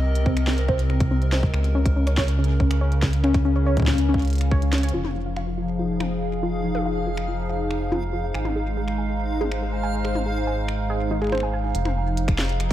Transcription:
Already playing: analog synth bass C2, analog synth pad C3 C4 A#4 D#5
0.15 closed hi-hat
0.26 synth pluck C4, kick
0.37 finger snap, closed hi-hat
0.47 synth pluck C4, snare
0.58 synth pluck C5, closed hi-hat
0.69 synth pluck C5, kick
0.79 closed hi-hat
0.90 synth pluck C4, finger snap
1.00 kick, closed hi-hat
1.11 synth pluck C4
1.22 closed hi-hat
1.32 synth pluck C5, snare
1.43 kick
1.54 analog synth bass C#2, analog synth pad C#3, finger snap
1.64 closed hi-hat
1.75 synth pluck C#4
1.81 analog synth pad C#4
1.86 kick, closed hi-hat
1.96 synth pluck C#4
2.07 synth pluck C#5, finger snap, closed hi-hat
2.17 synth pluck C#5, kick, snare
2.28 closed hi-hat
2.39 synth pluck C#4
2.44 closed hi-hat
2.60 synth pluck C#4, kick
2.71 finger snap, closed hi-hat
2.81 synth pluck C#5
2.89 analog synth pad F5, closed hi-hat
3.03 kick, snare
3.13 closed hi-hat
3.24 synth pluck C#4, finger snap
3.34 kick, closed hi-hat
3.45 synth pluck C#4
3.56 synth pluck C#5
3.66 synth pluck C#5
3.77 kick, closed hi-hat
3.80 kick
3.82 kick
3.85 finger snap, kick, snare
3.88 synth pluck C#4, kick
3.90 kick
3.93 kick
3.96 kick, closed hi-hat
4.09 synth pluck C#4
4.14 kick
4.20 closed hi-hat
4.22 closed hi-hat
4.25 closed hi-hat
4.28 closed hi-hat
4.30 closed hi-hat
4.33 closed hi-hat
4.36 closed hi-hat
4.38 finger snap, closed hi-hat
4.41 closed hi-hat
4.51 synth pluck C#5, kick
4.62 closed hi-hat
4.73 synth pluck C#4, snare, closed hi-hat
4.78 closed hi-hat
4.83 synth pluck C#5, closed hi-hat
4.89 closed hi-hat
4.94 analog synth bass F1, analog synth pad F3, synth pluck F4, synth texture F5
5.05 analog synth pad D#4, high tom
5.15 synth pluck F4
5.26 analog synth pad G#4, synth pluck F5
5.37 synth pluck F5, finger snap
5.58 synth pluck F4
5.79 synth pluck F4
6.00 synth pluck F5, finger snap, high tom
6.43 synth pluck F4
6.64 synth pluck F4
6.75 synth pluck F5, high tom
6.86 synth pluck F5
7.07 synth pluck F4
7.17 finger snap
7.28 synth pluck F4
7.49 synth pluck F5
7.71 finger snap
7.92 synth pluck F4, high tom
8.13 synth pluck F4
8.24 synth pluck F5
8.34 analog synth bass G#1, analog synth pad G#3, synth pluck G#5, finger snap
8.45 high tom
8.56 synth pluck G#4
8.77 synth pluck G#4
8.88 finger snap
8.92 analog synth pad C5
8.98 synth pluck G#5
9.41 synth pluck G#4, high tom
9.52 finger snap
9.62 synth pluck G#4
9.73 synth pluck G#5
9.83 synth pluck G#5
10.05 synth pluck G#4, finger snap
10.15 high tom
10.26 synth pluck G#4
10.47 synth pluck G#5
10.68 finger snap
10.90 synth pluck G#4
11.11 synth pluck D#4
11.22 synth pluck G#4, finger snap
11.24 finger snap
11.27 finger snap
11.30 finger snap
11.32 synth pluck C5, finger snap, high tom
11.35 finger snap
11.38 finger snap
11.40 synth pluck G#5, finger snap
11.54 synth pluck G#5
11.75 analog synth bass F1, analog synth pad F3, closed hi-hat
11.85 finger snap, high tom
11.95 analog synth pad G#4
12.17 closed hi-hat
12.28 finger snap, kick, closed hi-hat
12.39 snare
12.49 closed hi-hat
12.60 finger snap, closed hi-hat

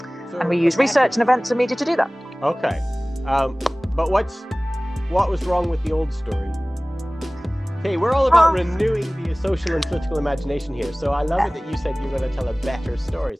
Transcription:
Already playing: analog synth pad C3 G3 D4 E4 A4, synth pluck E4 B4, harp G5
0.00 synth pluck C4
0.45 synth pluck B5
0.68 synth pluck E5
0.90 synth pluck C4, harp F#5
1.13 synth pluck B4
1.35 synth pluck E4
1.80 synth pluck C4
2.25 synth pluck B5
2.48 synth pluck E5, harp E5
2.70 808-style bass A1, analog synth pad A3 C4 G4, harp G5, kick, closed hi-hat, crash
2.93 closed hi-hat
3.16 closed hi-hat
3.39 closed hi-hat
3.61 snare, closed hi-hat
3.84 808-style bass A1, kick
4.06 closed hi-hat
4.17 808-style bass C2
4.51 808-style bass A1, harp A5, kick, closed hi-hat
4.74 closed hi-hat
4.96 808-style bass A1, closed hi-hat
5.19 808-style bass A1, kick, closed hi-hat
5.41 snare, closed hi-hat
5.64 808-style bass A1, kick
5.86 808-style bass A1, kick, closed hi-hat
6.32 808-style bass C2, analog synth pad C3 E3 B3 D4 E4, harp G5, kick, closed hi-hat
6.54 closed hi-hat
6.77 closed hi-hat
6.99 closed hi-hat
7.22 snare, closed hi-hat
7.45 808-style bass G2, kick
7.67 closed hi-hat
8.12 808-style bass C2, harp F#5, kick, closed hi-hat
8.35 closed hi-hat
8.57 808-style bass C2, closed hi-hat
8.80 808-style bass C3, kick, closed hi-hat
8.87 closed hi-hat
8.95 closed hi-hat
9.02 snare, closed hi-hat
9.25 808-style bass C2, kick
9.47 808-style bass C2, kick, closed hi-hat
9.70 harp E5
9.92 808-style bass G1, synth pluck B3, analog synth pad A4 B4, harp G5, kick, closed hi-hat
10.15 synth pluck A4, closed hi-hat
10.38 synth pluck F#3, closed hi-hat
10.60 closed hi-hat
10.82 synth pluck B3, snare, closed hi-hat
11.05 808-style bass G1, kick
11.28 synth pluck A5, closed hi-hat
11.39 808-style bass B1
11.51 synth pluck F#5
11.73 808-style bass G1, synth pluck B3, harp A5, kick, closed hi-hat
11.95 synth pluck A4, closed hi-hat
12.18 808-style bass G1, synth pluck F#4, closed hi-hat
12.41 808-style bass G1, kick, closed hi-hat
12.63 synth pluck B3, snare, closed hi-hat
12.86 808-style bass G1, kick
13.08 808-style bass G1, synth pluck A5, kick, closed hi-hat

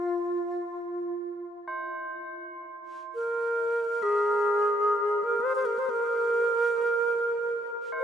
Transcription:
Already playing: alto flute F4
1.68 tubular bells C5
3.15 alto flute A#4
4.02 alto flute G#4, tubular bells A#4
5.24 alto flute A#4
5.40 alto flute C5
5.55 alto flute C5
5.66 alto flute A#4
5.79 alto flute C5
5.90 alto flute A#4
7.92 tubular bells C5
7.99 alto flute C5

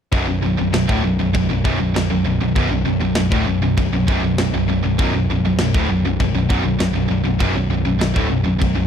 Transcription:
0.12 picked electric bass B0, distorted electric guitar B1 F#2, kick, china
0.27 picked electric bass B0, distorted electric guitar B1 F#2
0.42 picked electric bass B0, distorted electric guitar B1 F#2
0.58 picked electric bass B0, distorted electric guitar B1 F#2
0.72 picked electric bass B0, distorted electric guitar B1 F#2, snare, china
0.88 picked electric bass D1, distorted electric guitar D2 A2, kick
1.04 picked electric bass B0, distorted electric guitar B1 F#2
1.19 picked electric bass B0, distorted electric guitar B1 F#2
1.34 picked electric bass B0, distorted electric guitar B1 F#2, kick, china
1.51 picked electric bass B0, distorted electric guitar B1 F#2
1.64 picked electric bass B0, distorted electric guitar B1 F#2, kick
1.80 picked electric bass B0, distorted electric guitar B1 F#2
1.95 picked electric bass B0, distorted electric guitar B1 F#2, snare, china
2.10 picked electric bass B0, distorted electric guitar B1 F#2
2.25 picked electric bass B0, distorted electric guitar B1 F#2
2.41 picked electric bass B0, distorted electric guitar B1 F#2
2.55 picked electric bass B0, distorted electric guitar B1 F#2, kick, china
2.71 picked electric bass B0, distorted electric guitar B1 F#2
2.85 picked electric bass B0, distorted electric guitar B1 F#2
3.00 picked electric bass B0, distorted electric guitar B1 F#2
3.15 picked electric bass B0, distorted electric guitar B1 F#2, snare, china
3.31 picked electric bass D1, distorted electric guitar D2 A2, kick
3.46 picked electric bass B0, distorted electric guitar B1 F#2
3.61 picked electric bass B0, distorted electric guitar B1 F#2
3.77 picked electric bass B0, distorted electric guitar B1 F#2, kick, china
3.90 picked electric bass B0, distorted electric guitar B1 F#2
4.08 picked electric bass B0, distorted electric guitar B1 F#2, kick
4.21 picked electric bass B0, distorted electric guitar B1 F#2
4.37 picked electric bass B0, distorted electric guitar B1 F#2, snare, china
4.53 picked electric bass B0, distorted electric guitar B1 F#2
4.68 picked electric bass B0, distorted electric guitar B1 F#2
4.83 picked electric bass B0, distorted electric guitar B1 F#2
4.98 picked electric bass B0, distorted electric guitar B1 F#2, kick, china
5.13 picked electric bass B0, distorted electric guitar B1 F#2
5.27 picked electric bass B0, distorted electric guitar B1 F#2
5.41 picked electric bass B0, distorted electric guitar B1 F#2
5.57 picked electric bass B0, snare, china
5.61 distorted electric guitar B1 F#2
5.74 picked electric bass D1, distorted electric guitar D2 A2, kick
5.89 picked electric bass B0, distorted electric guitar B1 F#2
6.03 picked electric bass B0, distorted electric guitar B1 F#2
6.20 picked electric bass B0, distorted electric guitar B1 F#2, kick, china
6.33 picked electric bass B0, distorted electric guitar B1 F#2
6.49 picked electric bass B0, distorted electric guitar B1 F#2, kick
6.63 picked electric bass B0, distorted electric guitar B1 F#2
6.78 picked electric bass B0, distorted electric guitar B1 F#2, snare, china
6.94 picked electric bass B0, distorted electric guitar B1 F#2
7.08 picked electric bass B0, distorted electric guitar B1 F#2
7.24 picked electric bass B0, distorted electric guitar B1 F#2
7.40 picked electric bass B0, distorted electric guitar B1 F#2, kick, china
7.55 picked electric bass B0, distorted electric guitar B1 F#2
7.70 picked electric bass B0, distorted electric guitar B1 F#2
7.84 picked electric bass B0, distorted electric guitar B1 F#2
7.99 picked electric bass B0, distorted electric guitar B1 F#2, snare, china
8.15 picked electric bass D1, distorted electric guitar D2 A2, kick
8.30 picked electric bass B0, distorted electric guitar B1 F#2
8.45 picked electric bass B0, distorted electric guitar B1 F#2
8.60 picked electric bass B0, distorted electric guitar B1 F#2, kick, china
8.75 picked electric bass B0, distorted electric guitar B1 F#2

